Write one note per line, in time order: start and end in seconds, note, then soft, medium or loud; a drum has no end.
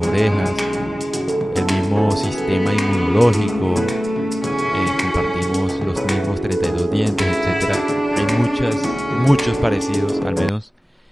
0.00 0.16 B1 loud
0.00 1.51 C#3 medium
0.00 1.52 F#3 medium
0.00 1.69 G#3 loud
0.00 1.52 B3 medium
0.00 kick loud
0.00 closed hi-hat medium
0.00 shaker medium
0.05 1.53 C#4 medium
0.05 1.53 E4 medium
0.18 closed hi-hat soft
0.18 shaker soft
0.30 0.82 B1 loud
0.30 0.57 C#4 medium
0.30 mid tom medium
0.46 kick loud
0.46 closed hi-hat soft
0.46 shaker medium
0.58 0.85 G#4 medium
0.58 finger snap loud
0.58 closed hi-hat medium
0.58 shaker medium
0.73 closed hi-hat soft
0.73 mid tom medium
0.73 shaker soft
0.86 0.98 F#1 medium
0.86 0.94 E4 medium
0.86 kick medium
1.01 closed hi-hat soft
1.01 shaker medium
1.13 1.27 F#4 medium
1.13 closed hi-hat medium
1.13 mid tom medium
1.13 shaker medium
1.27 1.38 F#1 medium
1.27 1.40 A4 medium
1.27 closed hi-hat soft
1.27 shaker soft
1.41 1.53 F#1 loud
1.41 kick loud
1.55 2.07 F#1 medium
1.55 1.67 C#3 medium
1.55 1.67 F#3 medium
1.55 1.67 B3 medium
1.55 1.67 E4 medium
1.55 1.67 A4 loud
1.55 closed hi-hat soft
1.55 mid tom medium
1.55 shaker medium
1.68 1.95 C#4 medium
1.68 finger snap loud
1.68 closed hi-hat medium
1.68 shaker medium
1.83 kick medium
1.83 closed hi-hat soft
1.83 shaker soft
1.95 2.20 C#3 loud
1.95 2.20 F#3 medium
1.95 2.20 B3 medium
1.95 2.21 E4 medium
1.95 2.22 G#4 medium
1.95 2.21 A4 loud
1.95 mid tom medium
2.10 2.21 F#1 medium
2.10 closed hi-hat soft
2.10 shaker medium
2.21 2.36 F#1 medium
2.21 3.71 C#3 medium
2.21 3.72 F#3 medium
2.21 3.35 B3 loud
2.21 3.72 B3 medium
2.21 3.73 E4 medium
2.21 2.37 F#4 medium
2.21 kick loud
2.21 closed hi-hat medium
2.21 shaker medium
2.25 3.73 G#5 medium
2.38 2.50 A4 medium
2.38 closed hi-hat soft
2.38 shaker soft
2.51 3.02 F#1 medium
2.51 mid tom medium
2.66 kick loud
2.66 shaker medium
2.78 3.05 C#4 medium
2.78 finger snap loud
2.78 closed hi-hat medium
2.78 shaker medium
2.93 closed hi-hat soft
2.93 mid tom medium
2.93 shaker soft
3.05 3.18 F#2 medium
3.05 3.32 G#4 medium
3.21 closed hi-hat soft
3.21 shaker medium
3.33 3.61 A3 medium
3.33 3.42 E4 medium
3.33 closed hi-hat medium
3.33 mid tom medium
3.33 shaker medium
3.48 3.59 C#2 medium
3.48 closed hi-hat soft
3.48 shaker soft
3.61 4.40 A3 loud
3.61 3.75 F#4 medium
3.75 3.86 B1 medium
3.75 3.94 C#3 medium
3.75 3.94 F#3 medium
3.75 3.95 B3 medium
3.75 3.95 E4 medium
3.75 3.88 A4 loud
3.75 3.95 B4 medium
3.75 mid tom medium
3.75 shaker medium
3.89 finger snap loud
3.89 closed hi-hat medium
3.89 shaker medium
4.04 shaker soft
4.16 4.43 C#4 medium
4.16 mid tom medium
4.32 shaker medium
4.42 4.56 F#1 medium
4.42 5.92 C#3 medium
4.42 5.92 F#3 medium
4.42 5.93 B3 medium
4.42 6.05 C#4 loud
4.42 5.93 E4 medium
4.42 4.70 G#4 medium
4.42 kick loud
4.42 closed hi-hat medium
4.42 shaker medium
4.46 5.94 G#5 medium
4.59 closed hi-hat soft
4.59 mid tom medium
4.59 shaker soft
4.71 5.23 F#1 loud
4.71 4.80 E4 medium
4.86 kick loud
4.86 shaker medium
4.99 5.13 F#4 medium
4.99 finger snap loud
4.99 closed hi-hat medium
4.99 mid tom medium
4.99 shaker medium
5.14 5.26 A4 loud
5.14 closed hi-hat soft
5.14 shaker soft
5.26 5.39 F#2 medium
5.26 kick medium
5.42 closed hi-hat soft
5.42 mid tom medium
5.42 shaker medium
5.54 5.80 C#4 medium
5.54 closed hi-hat medium
5.54 shaker medium
5.69 5.79 C#2 medium
5.69 closed hi-hat soft
5.69 shaker soft
5.81 6.08 G#4 medium
5.81 kick loud
5.81 mid tom medium
5.95 6.07 B1 medium
5.95 6.14 C#3 medium
5.95 6.14 F#3 medium
5.95 6.15 B3 medium
5.95 6.15 E4 medium
5.95 6.15 B4 medium
5.95 shaker medium
6.09 6.18 E4 medium
6.09 finger snap loud
6.09 closed hi-hat medium
6.09 shaker medium
6.24 kick medium
6.24 mid tom medium
6.24 shaker soft
6.36 6.50 F#4 medium
6.51 6.63 A4 loud
6.51 shaker medium
6.62 6.76 G#1 medium
6.62 8.12 D3 medium
6.62 8.12 F#3 medium
6.62 8.13 B3 medium
6.62 8.13 E4 medium
6.62 8.13 G#4 medium
6.62 kick loud
6.62 closed hi-hat medium
6.62 mid tom medium
6.62 shaker medium
6.78 closed hi-hat soft
6.78 shaker soft
6.91 7.43 G#1 loud
6.91 7.18 C#4 medium
7.06 kick loud
7.06 mid tom medium
7.06 shaker medium
7.18 7.76 E4 loud
7.18 7.45 G#4 medium
7.18 finger snap loud
7.18 closed hi-hat medium
7.18 shaker medium
7.33 closed hi-hat soft
7.33 shaker soft
7.45 7.59 G#2 medium
7.45 7.55 E4 medium
7.45 mid tom medium
7.61 closed hi-hat soft
7.61 shaker medium
7.73 8.86 D4 loud
7.73 7.88 F#4 medium
7.73 closed hi-hat medium
7.73 shaker medium
7.88 7.99 D1 medium
7.88 8.01 G#4 medium
7.88 closed hi-hat soft
7.88 mid tom medium
7.88 shaker soft
8.15 8.27 C#2 loud
8.15 8.35 C#3 medium
8.15 8.35 F#3 medium
8.15 8.35 B3 medium
8.15 8.35 E4 medium
8.15 8.36 C#5 medium
8.15 shaker medium
8.29 8.55 C#4 medium
8.29 finger snap loud
8.29 closed hi-hat medium
8.29 mid tom medium
8.29 shaker medium
8.44 shaker soft
8.57 8.83 G#4 medium
8.71 mid tom medium
8.71 shaker medium
8.82 8.97 B1 medium
8.82 10.32 D3 medium
8.82 10.33 F#3 medium
8.82 10.33 B3 medium
8.82 9.41 C#4 loud
8.82 8.93 E4 medium
8.82 10.34 E4 medium
8.82 kick loud
8.82 closed hi-hat medium
8.82 shaker medium
8.87 10.34 A3 medium
8.99 closed hi-hat soft
8.99 shaker soft
9.11 9.63 B1 medium
9.11 9.26 F#4 medium
9.11 mid tom medium
9.27 9.39 A4 loud
9.27 kick loud
9.27 shaker medium
9.39 10.22 D4 medium
9.39 finger snap loud
9.39 closed hi-hat medium
9.39 shaker medium
9.54 closed hi-hat soft
9.54 mid tom medium
9.54 shaker soft
9.67 9.79 F#1 medium
9.67 9.93 C#4 medium
9.67 kick medium
9.81 closed hi-hat soft
9.81 shaker medium
9.94 10.07 G#4 medium
9.94 closed hi-hat medium
9.94 mid tom medium
9.94 shaker medium
10.09 10.20 F#1 medium
10.09 closed hi-hat soft
10.09 shaker soft
10.22 10.35 B4 medium
10.22 kick loud
10.36 10.47 E2 loud
10.36 10.49 C#3 medium
10.36 10.49 F#3 medium
10.36 10.49 B3 medium
10.36 10.49 E4 medium
10.36 10.49 C#5 medium
10.36 mid tom medium
10.36 shaker medium